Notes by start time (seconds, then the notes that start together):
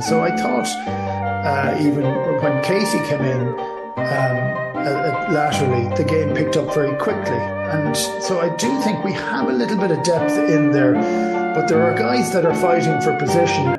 0.05 A3 D4 F#4 A4 D5 F#5
0.28 D5 F#5
0.47 A4 D5 F#5
0.67 D5 F#5
0.83 G4 G5
0.87 G2 A#4 D5 A#5
1.07 G4 A#4 D5 G5 A#5
1.22 A#4 D5 F5 G5
1.27 A#5
1.44 A#4 D5 A#5
1.62 A#3 D4 G4 A#4 D5 G5 A#5
1.85 A#4 D5 A#5
2.01 G4 A#4 C5 D5 G5 A#5
2.10 D5
2.16 C5
2.24 A#4 D5 A#5
2.40 D3 G4 A#4 D5 G5 A#5
2.62 G4 A#4 D5 G5 A#5
2.82 A#4 D5 G5 A#5
3.00 A#4 D5 A#5
3.19 A#3 D4 G4 A#4 D5 G5 A#5
3.40 A#4 D5 A#5
3.58 G4 A#4 D5 G5 A#5
3.77 A#4 D5 A#5
3.97 C3 G4 C5 D#5 G5 C6
4.18 G4 C5 D#5 G5 C6
4.36 C5 D#5 G5 C6
4.55 C5 D#5 C6
4.74 C4 D#4 G4 C5 D#5 F5 G5 C6
4.95 C5 D#5 C6
5.13 G4 C5 D#5 G5 C6
5.33 C5 D#5 C6
5.51 G2 G4 C5 D#5 G5 C6
5.70 G4 C5 D#5 G5 C6
5.90 C5 D#5 G5 C6
6.09 C5 D#5 C6
6.27 C4 D#4 G4 C5 D#5 G5 C6
6.47 C5 D#5 C6
6.67 G4 C5 D5 D#5 G5 C6
6.88 C5 D#5 C6
7.08 G2 G4 A#4 D5 G5 A#5
7.26 G4 A#4 D5 G5 A#5
7.46 A#4 D5 G5 A#5
7.64 A#4 D5 A#5
7.85 A#3 D4 G4 A#4 D5 G5 A#5
8.04 A#4 D5 A#5
8.23 G4 A#4 D5 G5 A#5
8.42 A#4 D5 A#5
8.62 D3 G4 A#4 D5 G5 A#5
8.81 G4 A#4 D5 G5 A#5
9.00 A#4 D5 G5 A#5
9.21 A#4 D5 A#5
9.39 A#3 D4 G4 A#4 D5 G5 A#5
9.59 A#4 D5 A#5
9.77 G4 A#4 D5 G5 A#5
9.97 A#4 D5 A#5
10.15 D3 D4 A4 D5 F#5
10.35 A4 D5 F#5
10.55 A4 D5 F#5
10.75 D5 F#5
10.94 F#3 A3 D4 F4 A4 D5 F5 F#5
11.13 D5 F#5
11.34 A4 D5 F#5
11.53 D5 F#5
11.72 A2 F#4 A4 D5 F#5
11.91 A4 D5 F#5
12.10 A4 D5 F#5
12.30 D5 F#5
12.42 A4 A5
12.48 A3 D4 F#4 A4 D5 F#5
12.69 D5 F#5
12.89 A4 D5 F#5
13.08 D5 F#5
13.25 G2 G4 A#4 D5 G5 A#5
13.47 G4 A#4 D5 G5 A#5
13.64 F4 A#4 D5 F5 G5 A#5